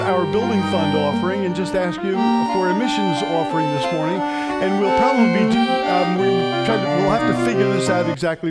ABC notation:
X:1
M:3/4
L:1/16
Q:1/4=88
K:Gm
V:1 name="Violin"
g8- g2 z2 | b4 g4 a4 | ^f4 f4 g2 =f2 | g4 f4 e4 |]
V:2 name="Violin"
B8- B2 z2 | G2 F E D2 F G A2 F E | D2 ^F G A2 c2 G4 | d8 c4 |]
V:3 name="Viola"
G2 F E D C B, C D2 E F | B,2 D6 C4 | D4 C2 B, A, B, C D E | G2 F E D2 E F G2 E D |]
V:4 name="Cello" clef=bass
G,,8- G,,2 z2 | z12 | z12 | =B,,2 C,2 D,2 B,,2 C,2 _B,,2 |]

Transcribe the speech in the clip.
our building fund offering and just ask you for a missions offering this morning. And we'll probably be um, we're trying to we'll have to figure this out exactly